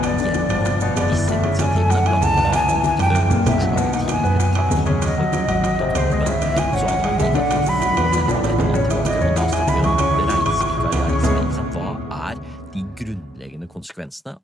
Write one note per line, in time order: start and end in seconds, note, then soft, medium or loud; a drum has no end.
0.00 0.45 G#1 medium
0.00 0.14 B2 medium
0.00 0.14 B3 medium
0.00 high bongo medium
0.00 high conga soft
0.00 high timbale medium
0.00 maracas medium
0.04 0.93 D5 medium
0.18 0.45 D3 medium
0.18 0.45 D4 medium
0.18 high bongo soft
0.18 high conga soft
0.18 maracas medium
0.34 high bongo medium
0.34 high conga medium
0.34 high timbale medium
0.34 low timbale medium
0.34 maracas medium
0.49 0.93 G1 loud
0.49 0.76 F3 medium
0.49 0.76 F4 medium
0.49 high conga soft
0.49 high timbale loud
0.49 maracas soft
0.65 high bongo medium
0.65 high timbale medium
0.65 maracas medium
0.80 1.07 B2 medium
0.80 1.07 B3 medium
0.80 high bongo soft
0.80 high conga soft
0.80 maracas medium
0.96 1.69 F#1 medium
0.96 1.27 D5 medium
0.96 high bongo soft
0.96 low bongo medium
0.96 high conga soft
0.96 high timbale loud
0.96 low timbale medium
0.96 maracas medium
1.12 1.25 E3 medium
1.12 1.25 E4 medium
1.12 high bongo soft
1.12 high conga medium
1.12 maracas soft
1.27 1.40 A2 medium
1.27 1.41 A3 medium
1.27 1.62 E5 medium
1.27 high bongo medium
1.27 high conga soft
1.27 maracas medium
1.43 1.69 C#3 medium
1.43 1.70 C#4 medium
1.43 high bongo soft
1.43 high conga soft
1.43 high timbale medium
1.59 1.92 G#5 loud
1.59 high bongo medium
1.59 high conga loud
1.59 high timbale medium
1.59 low timbale medium
1.59 maracas medium
1.74 2.18 F#2 loud
1.74 2.01 A3 medium
1.74 2.01 A4 medium
1.74 high conga soft
1.74 maracas soft
1.90 2.08 F#5 loud
1.90 high bongo medium
1.90 high conga soft
1.90 high timbale medium
1.90 maracas medium
2.06 2.32 E3 medium
2.06 2.32 E4 medium
2.06 2.24 G#5 medium
2.06 high bongo soft
2.06 high conga soft
2.06 high timbale medium
2.21 2.93 C#2 medium
2.21 2.53 A5 loud
2.21 high bongo soft
2.21 low bongo medium
2.21 high conga medium
2.21 low timbale medium
2.21 maracas medium
2.37 2.62 B2 medium
2.37 2.63 B3 medium
2.37 high bongo soft
2.37 high conga medium
2.37 high timbale medium
2.37 maracas soft
2.52 2.82 G#5 loud
2.52 high bongo medium
2.52 high conga soft
2.52 high timbale medium
2.52 maracas medium
2.68 2.94 E3 medium
2.68 2.94 E4 medium
2.68 high bongo soft
2.68 high conga soft
2.68 maracas medium
2.83 2.99 G#5 loud
2.83 high bongo medium
2.83 high conga loud
2.83 high timbale medium
2.83 low timbale medium
2.83 maracas medium
2.99 3.43 F#2 loud
2.99 3.25 E3 medium
2.99 3.25 E4 medium
2.99 3.29 G5 medium
2.99 high conga loud
2.99 high timbale medium
2.99 maracas soft
3.15 high bongo medium
3.15 high timbale medium
3.15 maracas medium
3.30 3.55 A#2 medium
3.30 3.56 A#3 medium
3.30 high bongo soft
3.30 low conga medium
3.30 maracas medium
3.46 4.18 B1 medium
3.46 3.81 E5 medium
3.46 high bongo soft
3.46 low bongo medium
3.46 low conga loud
3.46 high timbale medium
3.46 low timbale medium
3.46 maracas medium
3.61 3.74 F#3 medium
3.61 3.74 F#4 medium
3.61 high bongo soft
3.61 low conga medium
3.61 maracas soft
3.76 3.89 B2 medium
3.76 3.89 B3 medium
3.76 3.93 F#5 medium
3.76 high bongo medium
3.76 high conga soft
3.76 maracas medium
3.92 4.18 D#3 medium
3.92 4.18 D#4 medium
3.92 4.00 F#5 medium
3.92 high bongo soft
3.92 high conga soft
3.92 high timbale medium
3.92 maracas medium
4.08 4.38 G#5 medium
4.08 high bongo medium
4.08 high conga medium
4.08 high timbale medium
4.08 low timbale medium
4.08 maracas medium
4.24 4.67 F#2 loud
4.24 4.49 B3 medium
4.24 4.49 B4 medium
4.24 high conga soft
4.24 maracas soft
4.39 4.69 G#5 medium
4.39 high bongo medium
4.39 high conga soft
4.39 high timbale medium
4.39 maracas medium
4.55 4.81 F#3 medium
4.55 4.81 F#4 medium
4.55 high bongo soft
4.55 high conga soft
4.55 high timbale medium
4.70 5.43 D#2 medium
4.70 high bongo soft
4.70 low bongo medium
4.70 high conga loud
4.70 low timbale medium
4.70 maracas medium
4.86 5.12 C#3 loud
4.86 5.12 C#4 medium
4.86 high bongo soft
4.86 high conga medium
4.86 high timbale medium
4.86 maracas soft
5.01 5.99 D#5 medium
5.01 high bongo medium
5.01 high conga soft
5.01 high timbale medium
5.01 maracas medium
5.16 5.43 F#3 medium
5.16 5.43 F#4 medium
5.16 high bongo soft
5.16 high conga soft
5.32 high bongo medium
5.32 high conga medium
5.32 high timbale medium
5.32 low timbale medium
5.32 maracas medium
5.48 5.91 G#1 loud
5.48 5.74 F#3 medium
5.48 5.74 F#4 medium
5.48 high conga soft
5.48 high timbale medium
5.48 maracas soft
5.64 high bongo medium
5.64 high conga soft
5.64 high timbale medium
5.64 maracas medium
5.79 6.05 C3 medium
5.79 6.06 C4 medium
5.79 high bongo soft
5.79 high conga soft
5.95 6.67 C#2 medium
5.95 6.15 C5 medium
5.95 high bongo soft
5.95 low bongo medium
5.95 high conga soft
5.95 high timbale loud
5.95 low timbale medium
5.95 maracas medium
6.10 6.24 G#3 medium
6.10 6.24 G#4 medium
6.10 6.29 D#5 medium
6.10 high bongo soft
6.10 high conga medium
6.10 maracas soft
6.25 6.39 C#3 medium
6.25 6.39 C#4 medium
6.25 6.60 E5 medium
6.25 high bongo medium
6.25 high conga soft
6.25 maracas medium
6.41 6.68 E3 medium
6.41 6.68 E4 medium
6.41 high bongo soft
6.41 high conga soft
6.41 high timbale medium
6.41 maracas medium
6.57 6.76 G#5 medium
6.57 high bongo medium
6.57 high conga loud
6.57 high timbale medium
6.57 low timbale medium
6.57 maracas medium
6.72 7.16 G#1 medium
6.72 6.98 C#4 medium
6.72 6.98 C#5 medium
6.72 7.20 F#5 loud
6.72 high conga soft
6.72 maracas soft
6.87 high bongo medium
6.87 high conga soft
6.87 high timbale medium
6.87 maracas medium
7.03 7.29 G#3 medium
7.03 7.30 G#4 medium
7.03 high bongo soft
7.03 high conga soft
7.03 high timbale loud
7.18 7.91 B1 medium
7.18 7.34 E5 medium
7.18 high bongo soft
7.18 low bongo medium
7.18 high conga loud
7.18 low timbale medium
7.18 maracas medium
7.34 7.60 D3 medium
7.34 7.60 D4 medium
7.34 7.70 F#5 loud
7.34 high bongo soft
7.34 high conga medium
7.34 high timbale medium
7.34 maracas soft
7.50 high bongo medium
7.50 high conga soft
7.50 high timbale medium
7.50 maracas medium
7.65 7.92 F#3 medium
7.65 7.92 F#4 medium
7.65 8.29 B5 loud
7.65 high bongo soft
7.65 high conga soft
7.65 maracas medium
7.81 high bongo medium
7.81 high conga medium
7.81 high timbale medium
7.81 low timbale medium
7.81 maracas medium
7.97 8.26 E2 medium
7.97 8.23 B3 medium
7.97 8.23 B4 medium
7.97 high bongo loud
7.97 high conga soft
7.97 high timbale loud
7.97 maracas soft
8.12 high bongo loud
8.12 high timbale medium
8.12 maracas medium
8.28 8.42 B1 medium
8.28 8.53 D3 medium
8.28 8.54 D4 medium
8.28 high bongo loud
8.28 high conga soft
8.28 high timbale medium
8.28 maracas medium
8.43 9.15 A1 medium
8.43 low bongo medium
8.43 high conga soft
8.43 high timbale medium
8.43 maracas medium
8.58 8.72 G#3 medium
8.58 8.72 G#4 medium
8.58 low bongo medium
8.58 high conga medium
8.58 low timbale loud
8.58 maracas soft
8.74 8.87 C#3 medium
8.74 8.88 C#4 medium
8.74 8.88 C#5 medium
8.74 high bongo medium
8.74 high conga soft
8.74 maracas medium
8.89 9.16 E3 medium
8.89 9.16 E4 medium
8.89 9.16 G#4 medium
8.89 high bongo soft
8.89 high conga soft
8.89 high timbale medium
8.89 maracas medium
9.05 9.35 D#5 medium
9.05 high bongo medium
9.05 high conga loud
9.05 high timbale medium
9.05 low timbale medium
9.05 maracas medium
9.21 9.64 E2 medium
9.21 9.34 C#3 medium
9.21 9.34 C#4 medium
9.21 9.34 C#5 medium
9.21 high conga soft
9.21 maracas soft
9.36 9.49 E3 medium
9.36 9.49 E4 medium
9.36 9.49 G#4 medium
9.36 9.54 F#5 medium
9.36 high bongo medium
9.36 high conga soft
9.36 high timbale medium
9.36 maracas medium
9.52 9.78 E3 medium
9.52 9.78 E4 medium
9.52 9.78 G#4 medium
9.52 9.70 G#5 medium
9.52 high bongo soft
9.52 high conga soft
9.52 high timbale loud
9.52 maracas medium
9.67 10.40 C#2 medium
9.67 9.84 B5 loud
9.67 high bongo soft
9.67 low bongo medium
9.67 high conga medium
9.67 low timbale medium
9.67 maracas medium
9.83 9.97 E3 medium
9.83 9.97 E4 medium
9.83 9.97 G#4 medium
9.83 11.04 C#6 medium
9.83 high bongo soft
9.83 high conga medium
9.83 high timbale medium
9.83 maracas soft
9.98 10.12 C#3 medium
9.98 10.12 C#4 medium
9.98 10.12 C#5 medium
9.98 high bongo medium
9.98 high conga soft
9.98 high timbale medium
9.98 maracas medium
10.14 10.40 E3 medium
10.14 10.40 E4 medium
10.14 10.40 G#4 medium
10.14 high bongo soft
10.14 high conga soft
10.29 high bongo medium
10.29 high conga medium
10.29 high timbale medium
10.29 low timbale medium
10.29 maracas medium
10.45 10.75 G#1 medium
10.45 10.71 E3 medium
10.45 10.71 E4 medium
10.45 10.71 G#4 medium
10.45 high conga soft
10.45 high timbale medium
10.45 maracas soft
10.61 high bongo medium
10.61 high conga soft
10.61 high timbale medium
10.61 maracas medium
10.76 10.91 B1 medium
10.76 11.02 E3 medium
10.76 11.03 E4 medium
10.76 11.03 G#4 medium
10.76 high bongo soft
10.76 high conga soft
10.92 11.20 C#2 medium
10.92 high bongo soft
10.92 low bongo medium
10.92 high conga soft
10.92 high timbale medium
10.92 low timbale medium
10.92 maracas medium
11.08 11.21 C#3 medium
11.08 11.21 C#4 medium
11.08 11.21 C#5 medium
11.08 high bongo soft
11.08 high conga medium
11.08 maracas soft
11.23 11.38 C#2 medium
11.23 11.38 C#3 medium
11.23 11.38 G#3 medium
11.23 11.38 B3 medium
11.23 11.38 C#4 medium
11.23 11.38 E4 medium
11.23 11.38 G#4 loud
11.23 11.38 C#6 medium
11.23 low bongo medium
11.23 low conga medium
11.23 low timbale medium
11.23 maracas medium